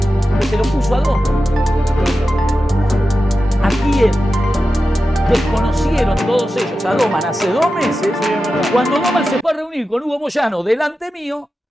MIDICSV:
0, 0, Header, 1, 8, 480
1, 0, Start_track
1, 0, Key_signature, -2, "minor"
1, 0, Tempo, 410959
1, 1466, Time_signature, 4, 2, 24, 8
1, 10986, End_track
2, 0, Start_track
2, 0, Title_t, "Synth pluck"
2, 0, Program_c, 0, 84
2, 622, Note_on_c, 0, 82, 83
2, 793, Note_off_c, 0, 82, 0
2, 1222, Note_on_c, 0, 84, 83
2, 1301, Note_off_c, 0, 84, 0
2, 1342, Note_on_c, 0, 84, 72
2, 1420, Note_off_c, 0, 84, 0
2, 1824, Note_on_c, 0, 81, 90
2, 1902, Note_off_c, 0, 81, 0
2, 1944, Note_on_c, 0, 81, 74
2, 2022, Note_off_c, 0, 81, 0
2, 2661, Note_on_c, 0, 84, 84
2, 2760, Note_off_c, 0, 84, 0
2, 2785, Note_on_c, 0, 81, 82
2, 2862, Note_off_c, 0, 81, 0
2, 2903, Note_on_c, 0, 81, 72
2, 2982, Note_off_c, 0, 81, 0
2, 4462, Note_on_c, 0, 82, 84
2, 4633, Note_off_c, 0, 82, 0
2, 5062, Note_on_c, 0, 84, 85
2, 5141, Note_off_c, 0, 84, 0
2, 5182, Note_on_c, 0, 84, 77
2, 5261, Note_off_c, 0, 84, 0
2, 6023, Note_on_c, 0, 79, 84
2, 6102, Note_off_c, 0, 79, 0
2, 6147, Note_on_c, 0, 79, 74
2, 6223, Note_off_c, 0, 79, 0
2, 6387, Note_on_c, 0, 82, 87
2, 6962, Note_off_c, 0, 82, 0
2, 6984, Note_on_c, 0, 79, 87
2, 7225, Note_off_c, 0, 79, 0
2, 8306, Note_on_c, 0, 82, 90
2, 8475, Note_off_c, 0, 82, 0
2, 8906, Note_on_c, 0, 84, 84
2, 8983, Note_off_c, 0, 84, 0
2, 9025, Note_on_c, 0, 84, 77
2, 9102, Note_off_c, 0, 84, 0
2, 9504, Note_on_c, 0, 81, 86
2, 9581, Note_off_c, 0, 81, 0
2, 9623, Note_on_c, 0, 81, 74
2, 9702, Note_off_c, 0, 81, 0
2, 10346, Note_on_c, 0, 84, 88
2, 10442, Note_off_c, 0, 84, 0
2, 10467, Note_on_c, 0, 81, 84
2, 10543, Note_off_c, 0, 81, 0
2, 10585, Note_on_c, 0, 81, 76
2, 10663, Note_off_c, 0, 81, 0
2, 10986, End_track
3, 0, Start_track
3, 0, Title_t, "Supersaw synth"
3, 0, Program_c, 1, 81
3, 0, Note_on_c, 1, 55, 84
3, 0, Note_on_c, 1, 67, 74
3, 0, Note_on_c, 1, 70, 75
3, 0, Note_on_c, 1, 77, 75
3, 0, Note_on_c, 1, 81, 87
3, 475, Note_off_c, 1, 55, 0
3, 475, Note_off_c, 1, 67, 0
3, 475, Note_off_c, 1, 70, 0
3, 475, Note_off_c, 1, 77, 0
3, 475, Note_off_c, 1, 81, 0
3, 503, Note_on_c, 1, 67, 81
3, 504, Note_on_c, 1, 55, 89
3, 504, Note_on_c, 1, 70, 84
3, 504, Note_on_c, 1, 77, 82
3, 1200, Note_off_c, 1, 67, 0
3, 1201, Note_off_c, 1, 55, 0
3, 1201, Note_off_c, 1, 70, 0
3, 1201, Note_off_c, 1, 77, 0
3, 1222, Note_on_c, 1, 67, 83
3, 1222, Note_on_c, 1, 70, 83
3, 1222, Note_on_c, 1, 77, 83
3, 1222, Note_on_c, 1, 82, 97
3, 1223, Note_on_c, 1, 55, 90
3, 1435, Note_off_c, 1, 67, 0
3, 1435, Note_off_c, 1, 70, 0
3, 1435, Note_off_c, 1, 77, 0
3, 1435, Note_off_c, 1, 82, 0
3, 1436, Note_off_c, 1, 55, 0
3, 1464, Note_on_c, 1, 62, 82
3, 1464, Note_on_c, 1, 72, 75
3, 1464, Note_on_c, 1, 86, 91
3, 1465, Note_on_c, 1, 69, 74
3, 1465, Note_on_c, 1, 77, 74
3, 2396, Note_off_c, 1, 62, 0
3, 2396, Note_off_c, 1, 69, 0
3, 2396, Note_off_c, 1, 72, 0
3, 2396, Note_off_c, 1, 86, 0
3, 2397, Note_off_c, 1, 77, 0
3, 2423, Note_on_c, 1, 69, 86
3, 2423, Note_on_c, 1, 72, 82
3, 2424, Note_on_c, 1, 77, 87
3, 2424, Note_on_c, 1, 86, 104
3, 2425, Note_on_c, 1, 62, 95
3, 3121, Note_off_c, 1, 62, 0
3, 3121, Note_off_c, 1, 69, 0
3, 3121, Note_off_c, 1, 72, 0
3, 3121, Note_off_c, 1, 77, 0
3, 3121, Note_off_c, 1, 86, 0
3, 3143, Note_on_c, 1, 55, 92
3, 3143, Note_on_c, 1, 77, 80
3, 3144, Note_on_c, 1, 67, 85
3, 3144, Note_on_c, 1, 70, 83
3, 3144, Note_on_c, 1, 82, 99
3, 3356, Note_off_c, 1, 55, 0
3, 3356, Note_off_c, 1, 67, 0
3, 3356, Note_off_c, 1, 70, 0
3, 3356, Note_off_c, 1, 77, 0
3, 3356, Note_off_c, 1, 82, 0
3, 3383, Note_on_c, 1, 55, 81
3, 3383, Note_on_c, 1, 67, 75
3, 3383, Note_on_c, 1, 70, 75
3, 3383, Note_on_c, 1, 77, 71
3, 3384, Note_on_c, 1, 81, 90
3, 4316, Note_off_c, 1, 55, 0
3, 4316, Note_off_c, 1, 67, 0
3, 4316, Note_off_c, 1, 70, 0
3, 4316, Note_off_c, 1, 77, 0
3, 4316, Note_off_c, 1, 81, 0
3, 4343, Note_on_c, 1, 55, 91
3, 4343, Note_on_c, 1, 67, 81
3, 4343, Note_on_c, 1, 70, 85
3, 4343, Note_on_c, 1, 77, 84
3, 4343, Note_on_c, 1, 81, 99
3, 5040, Note_off_c, 1, 67, 0
3, 5040, Note_off_c, 1, 70, 0
3, 5040, Note_off_c, 1, 81, 0
3, 5041, Note_off_c, 1, 55, 0
3, 5041, Note_off_c, 1, 77, 0
3, 5064, Note_on_c, 1, 70, 82
3, 5064, Note_on_c, 1, 77, 82
3, 5065, Note_on_c, 1, 55, 85
3, 5065, Note_on_c, 1, 67, 82
3, 5065, Note_on_c, 1, 82, 101
3, 5276, Note_off_c, 1, 67, 0
3, 5276, Note_off_c, 1, 70, 0
3, 5276, Note_off_c, 1, 77, 0
3, 5277, Note_off_c, 1, 55, 0
3, 5277, Note_off_c, 1, 82, 0
3, 5304, Note_on_c, 1, 74, 79
3, 5305, Note_on_c, 1, 63, 82
3, 5305, Note_on_c, 1, 79, 92
3, 5306, Note_on_c, 1, 70, 73
3, 5306, Note_on_c, 1, 77, 74
3, 6236, Note_off_c, 1, 74, 0
3, 6236, Note_off_c, 1, 79, 0
3, 6237, Note_off_c, 1, 63, 0
3, 6237, Note_off_c, 1, 70, 0
3, 6237, Note_off_c, 1, 77, 0
3, 6265, Note_on_c, 1, 63, 99
3, 6265, Note_on_c, 1, 70, 87
3, 6265, Note_on_c, 1, 74, 86
3, 6265, Note_on_c, 1, 79, 104
3, 6481, Note_off_c, 1, 63, 0
3, 6481, Note_off_c, 1, 70, 0
3, 6481, Note_off_c, 1, 79, 0
3, 6482, Note_off_c, 1, 74, 0
3, 6503, Note_on_c, 1, 70, 95
3, 6503, Note_on_c, 1, 77, 92
3, 6504, Note_on_c, 1, 63, 97
3, 6504, Note_on_c, 1, 74, 92
3, 6504, Note_on_c, 1, 79, 104
3, 7196, Note_off_c, 1, 63, 0
3, 7196, Note_off_c, 1, 70, 0
3, 7196, Note_off_c, 1, 74, 0
3, 7196, Note_off_c, 1, 77, 0
3, 7196, Note_off_c, 1, 79, 0
3, 7224, Note_on_c, 1, 67, 83
3, 7225, Note_on_c, 1, 81, 75
3, 7225, Note_on_c, 1, 82, 90
3, 8156, Note_off_c, 1, 67, 0
3, 8156, Note_off_c, 1, 81, 0
3, 8156, Note_off_c, 1, 82, 0
3, 8184, Note_on_c, 1, 67, 97
3, 8184, Note_on_c, 1, 74, 86
3, 8184, Note_on_c, 1, 77, 87
3, 8184, Note_on_c, 1, 81, 86
3, 8184, Note_on_c, 1, 82, 106
3, 8881, Note_off_c, 1, 67, 0
3, 8881, Note_off_c, 1, 74, 0
3, 8881, Note_off_c, 1, 77, 0
3, 8881, Note_off_c, 1, 81, 0
3, 8881, Note_off_c, 1, 82, 0
3, 8905, Note_on_c, 1, 67, 90
3, 8905, Note_on_c, 1, 74, 81
3, 8905, Note_on_c, 1, 77, 83
3, 8905, Note_on_c, 1, 82, 100
3, 8906, Note_on_c, 1, 81, 82
3, 9117, Note_off_c, 1, 67, 0
3, 9117, Note_off_c, 1, 74, 0
3, 9117, Note_off_c, 1, 77, 0
3, 9117, Note_off_c, 1, 81, 0
3, 9117, Note_off_c, 1, 82, 0
3, 9144, Note_on_c, 1, 62, 89
3, 9144, Note_on_c, 1, 74, 77
3, 9144, Note_on_c, 1, 84, 93
3, 9145, Note_on_c, 1, 77, 76
3, 9145, Note_on_c, 1, 81, 79
3, 10076, Note_off_c, 1, 62, 0
3, 10076, Note_off_c, 1, 74, 0
3, 10076, Note_off_c, 1, 77, 0
3, 10076, Note_off_c, 1, 84, 0
3, 10077, Note_off_c, 1, 81, 0
3, 10101, Note_on_c, 1, 62, 99
3, 10101, Note_on_c, 1, 77, 86
3, 10101, Note_on_c, 1, 81, 85
3, 10101, Note_on_c, 1, 84, 105
3, 10102, Note_on_c, 1, 74, 91
3, 10799, Note_off_c, 1, 62, 0
3, 10799, Note_off_c, 1, 77, 0
3, 10799, Note_off_c, 1, 81, 0
3, 10800, Note_off_c, 1, 74, 0
3, 10800, Note_off_c, 1, 84, 0
3, 10821, Note_on_c, 1, 67, 96
3, 10821, Note_on_c, 1, 74, 89
3, 10821, Note_on_c, 1, 77, 84
3, 10821, Note_on_c, 1, 82, 105
3, 10822, Note_on_c, 1, 81, 87
3, 10986, Note_off_c, 1, 67, 0
3, 10986, Note_off_c, 1, 74, 0
3, 10986, Note_off_c, 1, 77, 0
3, 10986, Note_off_c, 1, 81, 0
3, 10986, Note_off_c, 1, 82, 0
3, 10986, End_track
4, 0, Start_track
4, 0, Title_t, "String section"
4, 0, Program_c, 2, 48
4, 0, Note_on_c, 2, 53, 74
4, 0, Note_on_c, 2, 67, 83
4, 0, Note_on_c, 2, 74, 71
4, 1420, Note_off_c, 2, 74, 0
4, 1426, Note_off_c, 2, 67, 0
4, 1446, Note_off_c, 2, 53, 0
4, 1466, Note_on_c, 2, 50, 76
4, 1466, Note_on_c, 2, 60, 70
4, 1466, Note_on_c, 2, 65, 82
4, 1468, Note_on_c, 2, 57, 71
4, 3129, Note_off_c, 2, 50, 0
4, 3129, Note_off_c, 2, 60, 0
4, 3129, Note_off_c, 2, 65, 0
4, 3130, Note_off_c, 2, 57, 0
4, 3147, Note_on_c, 2, 53, 80
4, 3147, Note_on_c, 2, 67, 89
4, 3147, Note_on_c, 2, 74, 70
4, 5284, Note_off_c, 2, 53, 0
4, 5307, Note_on_c, 2, 51, 80
4, 7186, Note_off_c, 2, 67, 0
4, 7186, Note_off_c, 2, 74, 0
4, 7207, Note_off_c, 2, 51, 0
4, 7224, Note_on_c, 2, 67, 88
4, 7225, Note_on_c, 2, 53, 78
4, 7226, Note_on_c, 2, 62, 74
4, 9126, Note_off_c, 2, 62, 0
4, 9126, Note_off_c, 2, 67, 0
4, 9144, Note_on_c, 2, 69, 92
4, 9145, Note_on_c, 2, 60, 76
4, 9146, Note_on_c, 2, 62, 72
4, 10808, Note_off_c, 2, 60, 0
4, 10808, Note_off_c, 2, 69, 0
4, 10823, Note_on_c, 2, 67, 94
4, 10986, Note_off_c, 2, 53, 0
4, 10986, Note_off_c, 2, 62, 0
4, 10986, Note_off_c, 2, 67, 0
4, 10986, End_track
5, 0, Start_track
5, 0, Title_t, "Felt piano"
5, 0, Program_c, 3, 0
5, 0, Control_c, 3, 64, 127
5, 0, Note_on_c, 3, 46, 78
5, 0, Note_on_c, 3, 53, 74
5, 0, Note_on_c, 3, 55, 75
5, 0, Note_on_c, 3, 62, 87
5, 345, Note_off_c, 3, 46, 0
5, 351, Note_off_c, 3, 53, 0
5, 358, Note_off_c, 3, 55, 0
5, 363, Note_on_c, 3, 46, 86
5, 369, Note_off_c, 3, 62, 0
5, 375, Note_on_c, 3, 53, 76
5, 386, Note_on_c, 3, 55, 77
5, 410, Note_on_c, 3, 62, 92
5, 1425, Note_off_c, 3, 46, 0
5, 1431, Note_off_c, 3, 53, 0
5, 1437, Note_off_c, 3, 55, 0
5, 1443, Note_on_c, 3, 50, 82
5, 1449, Note_off_c, 3, 62, 0
5, 1455, Note_on_c, 3, 53, 73
5, 1466, Note_on_c, 3, 57, 73
5, 1477, Note_on_c, 3, 60, 70
5, 1482, Control_c, 3, 64, 0
5, 1488, Note_on_c, 3, 65, 87
5, 1669, Control_c, 3, 64, 127
5, 2266, Note_off_c, 3, 50, 0
5, 2272, Note_off_c, 3, 53, 0
5, 2278, Note_off_c, 3, 57, 0
5, 2283, Note_off_c, 3, 60, 0
5, 2284, Note_on_c, 3, 50, 91
5, 2289, Note_off_c, 3, 65, 0
5, 2295, Note_on_c, 3, 53, 84
5, 2308, Note_on_c, 3, 57, 83
5, 2319, Note_on_c, 3, 60, 85
5, 2331, Note_on_c, 3, 67, 99
5, 3120, Note_off_c, 3, 50, 0
5, 3126, Note_off_c, 3, 53, 0
5, 3132, Note_off_c, 3, 57, 0
5, 3137, Note_off_c, 3, 60, 0
5, 3143, Note_off_c, 3, 67, 0
5, 3158, Control_c, 3, 64, 0
5, 3363, Note_on_c, 3, 46, 84
5, 3374, Note_on_c, 3, 53, 74
5, 3385, Note_on_c, 3, 55, 76
5, 3398, Control_c, 3, 64, 127
5, 3409, Note_on_c, 3, 62, 94
5, 4186, Note_off_c, 3, 46, 0
5, 4192, Note_off_c, 3, 53, 0
5, 4197, Note_off_c, 3, 55, 0
5, 4203, Note_on_c, 3, 46, 82
5, 4209, Note_off_c, 3, 62, 0
5, 4215, Note_on_c, 3, 53, 76
5, 4226, Note_on_c, 3, 55, 78
5, 4250, Note_on_c, 3, 62, 93
5, 5265, Note_off_c, 3, 46, 0
5, 5265, Note_off_c, 3, 53, 0
5, 5277, Note_off_c, 3, 55, 0
5, 5283, Note_on_c, 3, 53, 77
5, 5289, Note_off_c, 3, 62, 0
5, 5295, Note_on_c, 3, 58, 72
5, 5307, Note_on_c, 3, 74, 74
5, 5317, Note_on_c, 3, 63, 72
5, 5321, Control_c, 3, 64, 0
5, 5330, Note_on_c, 3, 67, 87
5, 5501, Control_c, 3, 64, 127
5, 6106, Note_off_c, 3, 53, 0
5, 6112, Note_off_c, 3, 58, 0
5, 6118, Note_off_c, 3, 74, 0
5, 6123, Note_off_c, 3, 63, 0
5, 6124, Note_on_c, 3, 53, 92
5, 6129, Note_off_c, 3, 67, 0
5, 6136, Note_on_c, 3, 58, 84
5, 6148, Note_on_c, 3, 74, 82
5, 6159, Note_on_c, 3, 63, 86
5, 6172, Note_on_c, 3, 70, 102
5, 7186, Note_off_c, 3, 53, 0
5, 7192, Note_off_c, 3, 58, 0
5, 7198, Note_off_c, 3, 74, 0
5, 7203, Note_off_c, 3, 63, 0
5, 7203, Note_on_c, 3, 46, 86
5, 7209, Note_off_c, 3, 70, 0
5, 7215, Note_on_c, 3, 53, 80
5, 7227, Note_on_c, 3, 55, 76
5, 7239, Note_on_c, 3, 57, 76
5, 7243, Control_c, 3, 64, 0
5, 7250, Note_on_c, 3, 62, 88
5, 7456, Control_c, 3, 64, 127
5, 8026, Note_off_c, 3, 46, 0
5, 8032, Note_off_c, 3, 53, 0
5, 8038, Note_off_c, 3, 55, 0
5, 8043, Note_on_c, 3, 46, 91
5, 8044, Note_off_c, 3, 57, 0
5, 8050, Note_off_c, 3, 62, 0
5, 8055, Note_on_c, 3, 53, 80
5, 8066, Note_on_c, 3, 55, 77
5, 8078, Note_on_c, 3, 57, 81
5, 8090, Note_on_c, 3, 62, 97
5, 9105, Note_off_c, 3, 46, 0
5, 9111, Note_off_c, 3, 53, 0
5, 9117, Note_off_c, 3, 55, 0
5, 9122, Note_on_c, 3, 50, 83
5, 9123, Note_off_c, 3, 57, 0
5, 9129, Note_off_c, 3, 62, 0
5, 9133, Note_on_c, 3, 53, 75
5, 9146, Note_on_c, 3, 57, 71
5, 9157, Note_on_c, 3, 60, 78
5, 9161, Control_c, 3, 64, 0
5, 9169, Note_on_c, 3, 62, 92
5, 9339, Control_c, 3, 64, 127
5, 9944, Note_off_c, 3, 50, 0
5, 9951, Note_off_c, 3, 53, 0
5, 9957, Note_off_c, 3, 57, 0
5, 9962, Note_on_c, 3, 50, 98
5, 9963, Note_off_c, 3, 60, 0
5, 9969, Note_off_c, 3, 62, 0
5, 9974, Note_on_c, 3, 53, 88
5, 9985, Note_on_c, 3, 57, 83
5, 9997, Note_on_c, 3, 60, 91
5, 10009, Note_on_c, 3, 65, 109
5, 10799, Note_off_c, 3, 50, 0
5, 10805, Note_off_c, 3, 53, 0
5, 10811, Note_off_c, 3, 57, 0
5, 10816, Note_off_c, 3, 60, 0
5, 10823, Note_off_c, 3, 65, 0
5, 10840, Control_c, 3, 64, 0
5, 10986, End_track
6, 0, Start_track
6, 0, Title_t, "Analog synth bass"
6, 0, Program_c, 4, 38
6, 0, Note_on_c, 4, 31, 76
6, 1441, Note_off_c, 4, 31, 0
6, 1467, Note_on_c, 4, 26, 77
6, 3122, Note_off_c, 4, 26, 0
6, 3147, Note_on_c, 4, 31, 86
6, 5283, Note_off_c, 4, 31, 0
6, 5306, Note_on_c, 4, 27, 82
6, 7202, Note_off_c, 4, 27, 0
6, 7226, Note_on_c, 4, 31, 86
6, 8162, Note_off_c, 4, 31, 0
6, 8185, Note_on_c, 4, 31, 91
6, 8904, Note_on_c, 4, 43, 95
6, 8921, Note_off_c, 4, 31, 0
6, 9121, Note_off_c, 4, 43, 0
6, 9143, Note_on_c, 4, 26, 92
6, 10081, Note_off_c, 4, 26, 0
6, 10823, Note_on_c, 4, 31, 98
6, 10986, Note_off_c, 4, 31, 0
6, 10986, End_track
7, 0, Start_track
7, 0, Title_t, "Riser"
7, 0, Program_c, 5, 103
7, 7226, Note_on_c, 5, 60, 76
7, 10986, Note_off_c, 5, 60, 0
7, 10986, End_track
8, 0, Start_track
8, 0, Title_t, "Drums"
8, 23, Note_on_c, 9, 42, 67
8, 140, Note_off_c, 9, 42, 0
8, 263, Note_on_c, 9, 42, 58
8, 380, Note_off_c, 9, 42, 0
8, 504, Note_on_c, 9, 38, 113
8, 504, Note_on_c, 9, 39, 84
8, 504, Note_on_c, 9, 42, 69
8, 620, Note_off_c, 9, 38, 0
8, 620, Note_off_c, 9, 39, 0
8, 620, Note_off_c, 9, 42, 0
8, 744, Note_on_c, 9, 38, 55
8, 744, Note_on_c, 9, 42, 56
8, 861, Note_off_c, 9, 38, 0
8, 861, Note_off_c, 9, 42, 0
8, 983, Note_on_c, 9, 42, 68
8, 1100, Note_off_c, 9, 42, 0
8, 1224, Note_on_c, 9, 42, 60
8, 1341, Note_off_c, 9, 42, 0
8, 1463, Note_on_c, 9, 42, 68
8, 1580, Note_off_c, 9, 42, 0
8, 1703, Note_on_c, 9, 42, 57
8, 1820, Note_off_c, 9, 42, 0
8, 1943, Note_on_c, 9, 42, 69
8, 2060, Note_off_c, 9, 42, 0
8, 2183, Note_on_c, 9, 42, 62
8, 2300, Note_off_c, 9, 42, 0
8, 2425, Note_on_c, 9, 38, 101
8, 2425, Note_on_c, 9, 39, 86
8, 2425, Note_on_c, 9, 42, 71
8, 2542, Note_off_c, 9, 38, 0
8, 2542, Note_off_c, 9, 39, 0
8, 2542, Note_off_c, 9, 42, 0
8, 2666, Note_on_c, 9, 42, 57
8, 2782, Note_off_c, 9, 42, 0
8, 2906, Note_on_c, 9, 42, 71
8, 3023, Note_off_c, 9, 42, 0
8, 3146, Note_on_c, 9, 42, 62
8, 3263, Note_off_c, 9, 42, 0
8, 3386, Note_on_c, 9, 42, 74
8, 3503, Note_off_c, 9, 42, 0
8, 3625, Note_on_c, 9, 42, 60
8, 3742, Note_off_c, 9, 42, 0
8, 3865, Note_on_c, 9, 42, 70
8, 3982, Note_off_c, 9, 42, 0
8, 4106, Note_on_c, 9, 42, 61
8, 4223, Note_off_c, 9, 42, 0
8, 4344, Note_on_c, 9, 38, 100
8, 4344, Note_on_c, 9, 39, 88
8, 4344, Note_on_c, 9, 42, 80
8, 4461, Note_off_c, 9, 38, 0
8, 4461, Note_off_c, 9, 39, 0
8, 4461, Note_off_c, 9, 42, 0
8, 4584, Note_on_c, 9, 38, 52
8, 4584, Note_on_c, 9, 42, 58
8, 4701, Note_off_c, 9, 38, 0
8, 4701, Note_off_c, 9, 42, 0
8, 4824, Note_on_c, 9, 42, 77
8, 4941, Note_off_c, 9, 42, 0
8, 5063, Note_on_c, 9, 42, 64
8, 5180, Note_off_c, 9, 42, 0
8, 5304, Note_on_c, 9, 42, 75
8, 5421, Note_off_c, 9, 42, 0
8, 5544, Note_on_c, 9, 42, 60
8, 5661, Note_off_c, 9, 42, 0
8, 5785, Note_on_c, 9, 42, 76
8, 5902, Note_off_c, 9, 42, 0
8, 6026, Note_on_c, 9, 42, 63
8, 6143, Note_off_c, 9, 42, 0
8, 6266, Note_on_c, 9, 38, 111
8, 6266, Note_on_c, 9, 39, 90
8, 6266, Note_on_c, 9, 42, 78
8, 6383, Note_off_c, 9, 38, 0
8, 6383, Note_off_c, 9, 39, 0
8, 6383, Note_off_c, 9, 42, 0
8, 6506, Note_on_c, 9, 42, 61
8, 6623, Note_off_c, 9, 42, 0
8, 6744, Note_on_c, 9, 42, 79
8, 6861, Note_off_c, 9, 42, 0
8, 6985, Note_on_c, 9, 42, 65
8, 7101, Note_off_c, 9, 42, 0
8, 7225, Note_on_c, 9, 39, 47
8, 7225, Note_on_c, 9, 42, 77
8, 7342, Note_off_c, 9, 39, 0
8, 7342, Note_off_c, 9, 42, 0
8, 7465, Note_on_c, 9, 42, 61
8, 7582, Note_off_c, 9, 42, 0
8, 7704, Note_on_c, 9, 39, 45
8, 7704, Note_on_c, 9, 42, 75
8, 7821, Note_off_c, 9, 39, 0
8, 7821, Note_off_c, 9, 42, 0
8, 7943, Note_on_c, 9, 42, 65
8, 8060, Note_off_c, 9, 42, 0
8, 8184, Note_on_c, 9, 39, 53
8, 8184, Note_on_c, 9, 42, 79
8, 8301, Note_off_c, 9, 39, 0
8, 8301, Note_off_c, 9, 42, 0
8, 8423, Note_on_c, 9, 42, 66
8, 8540, Note_off_c, 9, 42, 0
8, 8664, Note_on_c, 9, 37, 72
8, 8664, Note_on_c, 9, 39, 51
8, 8664, Note_on_c, 9, 42, 75
8, 8780, Note_off_c, 9, 37, 0
8, 8780, Note_off_c, 9, 39, 0
8, 8780, Note_off_c, 9, 42, 0
8, 8903, Note_on_c, 9, 37, 72
8, 8903, Note_on_c, 9, 42, 66
8, 9020, Note_off_c, 9, 37, 0
8, 9020, Note_off_c, 9, 42, 0
8, 9143, Note_on_c, 9, 39, 54
8, 9143, Note_on_c, 9, 42, 78
8, 9260, Note_off_c, 9, 39, 0
8, 9260, Note_off_c, 9, 42, 0
8, 9383, Note_on_c, 9, 37, 55
8, 9383, Note_on_c, 9, 42, 63
8, 9500, Note_off_c, 9, 37, 0
8, 9500, Note_off_c, 9, 42, 0
8, 9623, Note_on_c, 9, 39, 61
8, 9623, Note_on_c, 9, 42, 73
8, 9740, Note_off_c, 9, 39, 0
8, 9740, Note_off_c, 9, 42, 0
8, 9862, Note_on_c, 9, 42, 66
8, 9979, Note_off_c, 9, 42, 0
8, 10101, Note_on_c, 9, 39, 67
8, 10101, Note_on_c, 9, 42, 78
8, 10218, Note_off_c, 9, 39, 0
8, 10218, Note_off_c, 9, 42, 0
8, 10341, Note_on_c, 9, 42, 62
8, 10458, Note_off_c, 9, 42, 0
8, 10462, Note_on_c, 9, 37, 71
8, 10579, Note_off_c, 9, 37, 0
8, 10582, Note_on_c, 9, 39, 70
8, 10582, Note_on_c, 9, 42, 80
8, 10699, Note_off_c, 9, 39, 0
8, 10699, Note_off_c, 9, 42, 0
8, 10822, Note_on_c, 9, 37, 73
8, 10822, Note_on_c, 9, 42, 68
8, 10938, Note_off_c, 9, 37, 0
8, 10938, Note_off_c, 9, 42, 0
8, 10986, End_track
0, 0, End_of_file